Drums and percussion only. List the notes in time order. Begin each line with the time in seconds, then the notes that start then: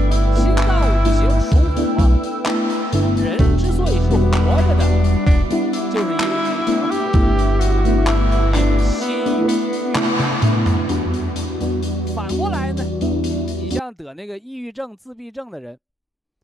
0.11 closed hi-hat
0.36 closed hi-hat
0.58 clap, closed hi-hat
0.82 closed hi-hat
1.05 closed hi-hat
1.30 closed hi-hat
1.52 kick, closed hi-hat
1.77 closed hi-hat
1.99 kick, closed hi-hat
2.24 closed hi-hat
2.46 clap, closed hi-hat
2.70 closed hi-hat
2.93 closed hi-hat
3.17 closed hi-hat
3.39 kick, closed hi-hat
3.64 closed hi-hat
3.86 closed hi-hat
4.11 closed hi-hat
4.33 clap, closed hi-hat
4.58 closed hi-hat
4.80 closed hi-hat
5.04 closed hi-hat
5.27 kick, closed hi-hat
5.51 closed hi-hat
5.73 closed hi-hat
5.97 clap, closed hi-hat
6.20 clap, closed hi-hat
6.45 closed hi-hat
6.67 closed hi-hat
6.92 closed hi-hat
7.13 kick, closed hi-hat
7.39 closed hi-hat
7.61 closed hi-hat
7.85 closed hi-hat
8.07 clap, closed hi-hat
8.32 closed hi-hat
8.55 clap, closed hi-hat
8.79 closed hi-hat
9.02 closed hi-hat
9.26 closed hi-hat
9.49 closed hi-hat
9.73 closed hi-hat
9.95 clap, closed hi-hat, high tom
10.20 closed hi-hat, high tom
10.42 closed hi-hat, mid tom
10.66 closed hi-hat, mid tom
10.89 closed hi-hat
11.14 closed hi-hat
11.36 closed hi-hat
11.61 closed hi-hat
11.83 closed hi-hat
12.07 closed hi-hat
12.29 closed hi-hat
12.54 closed hi-hat
12.77 closed hi-hat
13.01 closed hi-hat
13.24 closed hi-hat
13.48 closed hi-hat
13.71 closed hi-hat